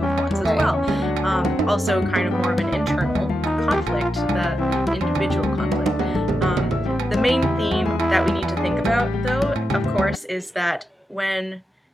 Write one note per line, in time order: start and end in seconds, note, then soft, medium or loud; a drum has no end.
0.00 0.40 E2 medium
0.00 0.14 G3 medium
0.00 0.28 C#4 loud
0.00 0.14 G4 medium
0.00 0.15 G5 medium
0.00 high conga soft
0.17 0.41 C#4 medium
0.17 0.41 C#5 medium
0.17 0.41 C#6 medium
0.17 high conga soft
0.17 high timbale medium
0.31 0.44 G3 medium
0.31 high conga medium
0.45 0.85 E2 medium
0.45 0.58 A3 medium
0.45 0.69 E4 medium
0.45 0.69 E5 medium
0.45 0.69 E6 medium
0.45 high conga soft
0.45 high timbale medium
0.59 0.66 A3 medium
0.59 high conga soft
0.59 low conga medium
0.59 high timbale medium
0.73 0.97 C#4 medium
0.73 1.04 C#4 medium
0.73 0.97 C#5 medium
0.73 0.97 C#6 medium
0.73 high conga soft
0.87 1.53 D2 medium
0.87 high conga medium
0.87 high timbale medium
0.87 low timbale medium
1.02 1.25 F#3 medium
1.02 1.33 D4 medium
1.02 1.25 F#4 medium
1.02 1.26 F#5 medium
1.17 high conga soft
1.17 high timbale medium
1.31 1.42 A3 medium
1.31 1.89 C4 medium
1.31 1.43 A4 medium
1.31 1.43 A5 medium
1.31 high conga soft
1.45 1.57 F#3 medium
1.45 1.57 F#4 medium
1.45 1.57 F#5 medium
1.45 high conga loud
1.45 high timbale medium
1.59 1.99 F#2 medium
1.59 1.83 A3 medium
1.59 1.83 A4 medium
1.59 1.83 A5 medium
1.59 high conga soft
1.59 high timbale medium
1.73 high conga soft
1.87 2.11 F#3 medium
1.87 2.11 F#4 medium
1.87 2.11 F#5 medium
1.87 high conga soft
1.87 low timbale medium
2.01 2.67 G2 medium
2.01 high conga medium
2.16 2.28 D4 medium
2.16 2.28 D5 medium
2.16 2.28 D6 medium
2.16 low timbale medium
2.30 2.42 G3 medium
2.30 2.57 B3 loud
2.30 2.43 G4 medium
2.30 2.42 G5 medium
2.30 high conga soft
2.44 2.68 B3 medium
2.44 2.69 B4 medium
2.44 2.69 B5 medium
2.44 high conga soft
2.44 high timbale medium
2.58 2.77 E4 loud
2.58 high conga medium
2.72 3.12 D2 medium
2.72 2.96 D4 medium
2.72 2.88 D4 medium
2.72 2.96 D5 medium
2.72 2.97 D6 medium
2.72 high conga soft
2.72 high timbale medium
2.87 2.95 D4 medium
2.87 high conga soft
2.87 low conga medium
2.87 high timbale medium
3.01 3.25 B3 medium
3.01 3.29 B3 medium
3.01 3.25 B4 medium
3.01 3.25 B5 medium
3.01 high conga soft
3.01 low conga medium
3.15 3.81 D#2 medium
3.15 high conga medium
3.15 high timbale medium
3.29 3.53 F3 medium
3.29 3.53 F4 medium
3.29 3.53 F5 medium
3.29 high conga medium
3.44 3.71 D#4 loud
3.44 high conga soft
3.44 high timbale medium
3.58 3.70 A#3 medium
3.58 3.70 A#4 medium
3.58 3.70 A#5 medium
3.58 high conga soft
3.71 3.84 F3 medium
3.71 3.84 F4 medium
3.71 3.80 G4 loud
3.71 3.84 F5 medium
3.71 high conga loud
3.71 high timbale medium
3.86 4.26 A#1 medium
3.86 4.10 A#3 medium
3.86 4.00 F4 loud
3.86 4.11 A#4 medium
3.86 4.11 A#5 medium
3.86 high conga soft
3.86 high timbale medium
4.01 4.08 F4 loud
4.01 high conga soft
4.01 high timbale medium
4.15 4.39 F3 medium
4.15 4.42 D4 medium
4.15 4.39 F4 medium
4.15 4.39 F5 medium
4.15 high conga soft
4.29 4.95 C2 medium
4.29 high conga medium
4.29 high timbale medium
4.43 4.56 C4 medium
4.43 4.56 C5 medium
4.43 4.56 C6 medium
4.43 high conga medium
4.43 high timbale medium
4.58 4.70 E3 medium
4.58 4.85 C4 loud
4.58 4.70 E4 medium
4.58 4.70 E5 medium
4.58 high conga soft
4.72 4.96 G3 medium
4.72 4.96 G4 medium
4.72 4.96 G5 medium
4.72 high conga soft
4.72 high timbale medium
4.87 4.93 E4 loud
4.87 high conga medium
5.01 5.40 E2 medium
5.01 5.24 C4 medium
5.01 5.45 D4 medium
5.01 5.25 C5 medium
5.01 5.25 C6 medium
5.01 high conga soft
5.01 high timbale medium
5.15 high conga soft
5.15 low conga medium
5.15 high timbale medium
5.30 5.53 G3 medium
5.30 5.53 G4 medium
5.30 5.53 G5 medium
5.30 high conga soft
5.30 low conga medium
5.43 6.09 D2 medium
5.43 5.57 C4 medium
5.43 high conga medium
5.43 high timbale medium
5.58 5.81 F#3 medium
5.58 6.53 D4 medium
5.58 5.81 F#4 medium
5.58 5.81 F#5 medium
5.58 high conga medium
5.72 high conga medium
5.72 high timbale medium
5.86 5.97 A3 medium
5.86 5.98 A4 medium
5.86 5.98 A5 medium
5.86 high conga loud
5.86 high timbale loud
5.99 6.11 F#3 medium
5.99 6.12 F#4 medium
5.99 6.12 F#5 medium
5.99 low timbale medium
6.14 6.54 A1 medium
6.14 6.38 A3 medium
6.14 6.38 A4 medium
6.14 6.38 A5 medium
6.14 high conga medium
6.28 low conga medium
6.28 low timbale medium
6.42 6.66 F#3 medium
6.42 6.66 F#4 medium
6.42 6.66 F#5 medium
6.42 low conga medium
6.42 low timbale loud
6.57 7.23 A1 medium
6.57 low conga medium
6.57 low timbale medium
6.71 6.83 E4 medium
6.71 6.83 E5 medium
6.71 6.83 E6 medium
6.71 low conga medium
6.71 low timbale medium
6.85 7.09 G3 medium
6.85 7.02 C4 medium
6.85 7.09 G4 medium
6.85 7.09 G5 medium
6.85 high conga soft
7.00 7.15 B3 medium
7.00 high conga soft
7.00 high timbale medium
7.13 7.37 C4 medium
7.13 7.28 C4 loud
7.13 7.37 C5 medium
7.13 7.38 E5 medium
7.13 high conga loud
7.28 7.68 E2 medium
7.28 7.72 E4 loud
7.28 high conga soft
7.28 high timbale medium
7.42 7.54 G3 medium
7.42 7.54 G4 medium
7.42 7.55 G5 medium
7.42 high conga soft
7.42 low conga medium
7.42 high timbale medium
7.57 7.80 C4 medium
7.57 7.80 C5 medium
7.57 7.80 E5 medium
7.57 high conga soft
7.71 8.37 E2 medium
7.71 7.86 F#4 loud
7.71 high conga medium
7.71 high timbale medium
7.84 8.09 G#3 medium
7.84 7.99 E4 medium
7.84 8.09 G#4 medium
7.84 8.09 G#5 medium
7.84 high conga medium
7.99 8.39 E4 loud
7.99 high conga soft
7.99 high timbale medium
8.14 8.37 B3 medium
8.14 8.37 B4 medium
8.14 8.37 D5 medium
8.14 high conga soft
8.28 high conga loud
8.28 high timbale medium
8.42 8.69 E2 medium
8.42 8.54 B3 medium
8.42 8.55 E4 medium
8.42 8.54 B4 medium
8.42 8.54 D5 medium
8.42 high conga soft
8.42 high timbale medium
8.56 8.68 G#3 medium
8.56 8.83 D4 medium
8.56 8.68 G#4 medium
8.56 8.68 G#5 medium
8.56 high conga soft
8.56 high timbale medium
8.71 8.84 B1 medium
8.71 8.94 B3 medium
8.71 8.94 B4 medium
8.71 8.94 D5 medium
8.71 high conga soft
8.84 9.50 A1 loud
8.84 9.05 B3 medium
8.84 high conga medium
8.84 high timbale medium
8.84 low timbale medium
8.99 9.11 G3 medium
8.99 9.11 G4 medium
8.99 9.11 G5 medium
8.99 high timbale medium
9.13 9.37 G3 medium
9.13 9.37 G4 medium
9.13 9.37 G5 medium
9.13 high conga soft
9.27 high conga soft
9.27 high timbale medium
9.42 9.65 C4 medium
9.42 9.65 C5 medium
9.42 9.66 E5 medium
9.42 high conga loud
9.55 9.95 A2 medium
9.55 high conga soft
9.55 high timbale medium
9.70 9.82 G3 medium
9.70 9.82 G4 medium
9.70 9.82 G5 medium
9.70 high conga soft
9.70 low conga medium
9.70 high timbale medium
9.84 10.08 C4 medium
9.84 10.08 C5 medium
9.84 10.08 E5 medium
9.84 high conga soft
9.84 low conga medium
9.98 10.16 D2 medium
9.98 high conga medium
9.98 high timbale medium
9.98 low timbale medium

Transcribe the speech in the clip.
of Wands as Right. well. Um, also, kind of more of an internal conflict, the Mhm. individual conflict. Um, the main theme that we need to think about, though, of course, is that when